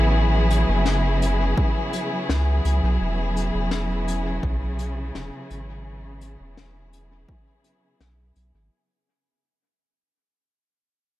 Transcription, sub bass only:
0.00 0.65 A1 medium
0.69 1.54 F#1 loud
2.29 2.61 C#2 medium
2.65 2.81 C#2 medium
2.83 2.98 B1 loud
3.01 3.51 E1 loud
3.54 4.40 E1 loud
4.43 5.11 B1 medium
5.15 5.31 E1 loud
5.50 6.37 G#1 medium
6.40 7.26 E1 loud
8.00 8.32 B1 medium
8.36 8.52 B1 medium
8.54 8.70 G#1 loud

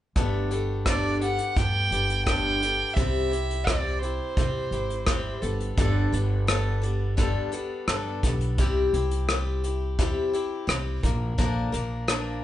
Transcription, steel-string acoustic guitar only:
0.16 0.51 G2 medium
0.16 0.52 D3 medium
0.16 0.52 A3 medium
0.16 0.51 B3 medium
0.16 0.50 D4 medium
0.16 0.50 G4 medium
0.51 0.85 A3 soft
0.51 0.86 B3 soft
0.51 0.86 D4 medium
0.51 0.86 G4 medium
0.86 1.21 G2 medium
0.86 1.21 D3 medium
0.86 1.22 A3 medium
0.86 1.21 B3 medium
0.86 1.21 D4 medium
0.86 1.20 G4 medium
1.21 1.55 A3 soft
1.21 1.55 B3 soft
1.21 1.56 D4 soft
1.21 1.57 G4 soft
1.56 1.92 A3 soft
1.56 1.92 B3 medium
1.56 1.91 D4 medium
1.56 1.90 G4 medium
1.92 2.26 A3 soft
1.92 2.26 B3 soft
1.92 2.26 D4 soft
1.92 2.27 G4 soft
2.26 2.62 G2 medium
2.26 2.62 D3 medium
2.26 2.62 A3 medium
2.26 2.62 B3 medium
2.26 2.62 D4 medium
2.26 2.61 G4 medium
2.62 2.96 A3 soft
2.62 2.96 B3 soft
2.62 2.97 D4 soft
2.62 2.97 G4 soft
2.96 3.32 C3 medium
2.96 3.32 G3 medium
2.96 3.32 C4 medium
2.96 3.31 E4 medium
2.96 3.30 G4 medium
3.31 3.68 C4 soft
3.31 3.68 E4 soft
3.31 3.67 G4 soft
3.67 4.03 C3 medium
3.67 4.03 G3 medium
3.67 4.03 C4 medium
3.67 4.02 E4 medium
3.67 4.01 G4 medium
4.02 4.37 C4 soft
4.02 4.37 E4 soft
4.02 4.37 G4 soft
4.37 4.72 G3 soft
4.37 4.73 C4 medium
4.37 4.72 E4 medium
4.37 4.71 G4 medium
4.72 5.07 C4 soft
4.72 5.07 E4 soft
4.72 5.07 G4 soft
5.07 5.43 C3 medium
5.07 5.43 G3 medium
5.07 5.43 C4 medium
5.07 5.42 E4 medium
5.07 5.41 G4 medium
5.42 5.77 G3 soft
5.42 5.77 B3 soft
5.42 5.78 D4 soft
5.42 5.77 A4 soft
5.77 6.13 G2 medium
5.77 6.13 D3 medium
5.77 6.13 G3 medium
5.77 6.12 B3 medium
5.77 6.12 D4 medium
5.77 6.11 A4 medium
6.12 6.46 G3 soft
6.12 6.47 B3 soft
6.12 6.48 D4 medium
6.12 6.48 A4 soft
6.47 6.83 G3 medium
6.47 6.82 B3 medium
6.47 6.82 D4 medium
6.47 6.80 A4 medium
6.82 7.17 G3 soft
6.82 7.17 B3 soft
6.82 7.17 D4 medium
6.82 7.18 A4 medium
7.17 7.53 G2 medium
7.17 7.53 D3 medium
7.17 7.53 G3 medium
7.17 7.52 B3 medium
7.17 7.52 D4 medium
7.17 7.50 A4 medium
7.52 7.87 G3 medium
7.52 7.87 B3 soft
7.52 7.88 D4 medium
7.52 7.88 A4 medium
7.88 8.23 G3 medium
7.88 8.23 B3 medium
7.88 8.22 D4 medium
7.88 8.22 A4 medium
8.23 8.57 G3 soft
8.23 8.59 B3 soft
8.23 8.59 D4 soft
8.23 8.58 A4 medium
8.58 8.93 C3 medium
8.58 8.94 G3 medium
8.58 8.94 C4 medium
8.58 8.93 E4 medium
8.58 8.93 G4 medium
8.94 9.29 C4 soft
8.94 9.29 E4 soft
8.94 9.29 G4 medium
9.29 9.64 G3 medium
9.29 9.64 C4 medium
9.29 9.63 E4 medium
9.29 9.62 G4 medium
9.64 9.98 C4 soft
9.64 9.99 E4 soft
9.64 9.99 G4 medium
9.99 10.34 C3 medium
9.99 10.34 G3 medium
9.99 10.34 C4 medium
9.99 10.33 E4 medium
9.99 10.32 G4 medium
10.33 10.67 C4 soft
10.33 10.68 E4 medium
10.33 10.68 G4 medium
10.67 11.03 G3 medium
10.67 11.03 C4 medium
10.67 11.03 E4 medium
10.67 11.03 G4 medium
11.03 11.38 F3 soft
11.03 11.38 A#3 soft
11.03 11.38 D4 medium
11.03 11.38 A#4 medium
11.38 11.73 A#2 medium
11.38 11.73 D3 medium
11.38 11.73 F3 medium
11.38 11.73 A#3 medium
11.38 11.72 D4 medium
11.38 11.71 A#4 medium
11.72 12.06 F3 soft
11.72 12.07 A#3 medium
11.72 12.08 D4 medium
11.72 12.08 A#4 medium
12.08 12.43 F3 medium
12.08 12.43 A#3 medium
12.08 12.42 D4 medium
12.08 12.42 A#4 medium

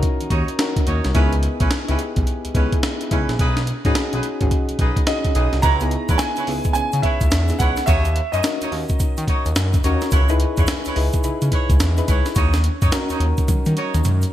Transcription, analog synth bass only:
0.21 0.25 D#2 soft
0.30 0.43 D#2 loud
0.88 1.00 D#2 medium
1.05 1.13 C2 loud
1.15 1.48 C#2 loud
1.60 1.68 B1 medium
1.89 1.96 C#2 medium
2.17 2.24 B1 medium
2.45 2.49 C#2 soft
2.55 2.68 C#2 medium
3.12 3.24 C#2 medium
3.29 3.36 A#1 loud
3.39 3.72 B1 loud
3.85 3.92 G#1 medium
4.13 4.21 B1 medium
4.41 4.48 G#1 loud
4.70 4.74 B1 soft
4.79 4.92 B1 medium
5.36 5.48 B1 loud
5.53 5.61 C2 medium
5.63 5.96 C#2 loud
6.09 6.17 E2 medium
6.38 6.42 C#2 soft
6.47 6.60 C#2 medium
6.75 6.83 C#3 soft
6.93 7.01 C#3 medium
7.21 7.29 C#2 medium
7.31 7.52 E2 medium
7.60 7.73 C#2 loud
7.88 8.21 D#2 loud
8.33 8.41 F#2 medium
8.61 8.65 D#2 soft
8.72 8.85 D#2 loud
9.00 9.07 D#3 soft
9.18 9.25 D#3 loud
9.46 9.53 D#2 medium
9.56 9.76 F#2 medium
9.84 9.97 D#2 medium
10.12 10.45 C#2 loud
10.58 10.65 E2 loud
10.86 10.90 C#2 medium
10.96 11.09 C#2 medium
11.24 11.31 C#3 soft
11.42 11.49 C#3 medium
11.70 11.77 C#2 medium
11.81 12.01 E2 loud
12.09 12.21 C#2 medium
12.36 12.69 D#2 loud
12.82 12.90 F#2 medium
13.10 13.14 D#2 soft
13.20 13.33 D#2 loud
13.49 13.56 D#3 soft
13.67 13.74 D#3 loud
13.94 14.02 D#2 loud
14.05 14.25 F#2 medium

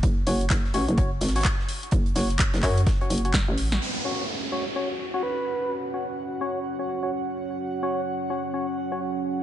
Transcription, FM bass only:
0.03 0.25 F#1 loud
0.27 0.49 F#1 loud
0.50 0.73 F#1 loud
0.74 0.86 A1 medium
0.89 1.20 F#1 loud
1.21 1.44 G#1 loud
1.92 2.14 F#1 loud
2.16 2.52 F#1 loud
2.54 2.62 F#1 loud
2.63 2.85 F#2 loud
3.10 3.46 F#1 medium
3.48 3.80 A1 loud

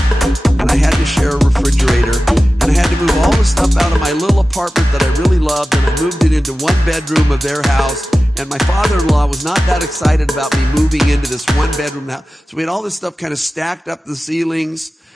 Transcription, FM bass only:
0.00 0.19 A1 medium
0.21 0.33 A1 loud
0.45 0.57 A1 medium
0.59 0.67 G1 loud
0.69 0.91 A1 medium
0.93 1.15 A1 medium
1.17 1.53 A1 medium
1.55 1.87 A1 medium
1.89 2.25 G1 loud
2.27 2.60 C2 medium
2.61 2.83 A1 medium
2.85 3.07 A1 medium
3.09 3.21 A1 medium
3.23 3.56 A1 medium
3.57 3.80 A1 medium
3.81 4.03 C2 loud

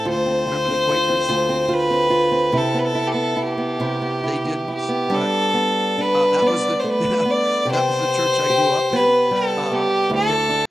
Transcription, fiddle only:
0.10 1.75 C5 loud
1.74 2.58 B4 medium
2.57 2.80 A4 medium
2.79 2.86 B4 medium
2.84 3.09 A4 medium
3.07 3.14 G4 medium
3.12 3.43 A4 medium
3.42 4.72 G4 medium
4.74 5.16 G4 medium
5.14 6.02 A4 loud
6.01 6.48 B4 medium
6.46 6.81 D5 medium
6.79 6.91 C5 medium
6.89 7.32 B4 medium
7.30 7.69 D5 medium
7.71 8.97 C5 loud
8.96 9.37 B4 medium
9.35 9.65 A4 medium
9.65 9.75 A4 medium
9.73 10.11 G4 medium
10.14 10.65 A4 loud

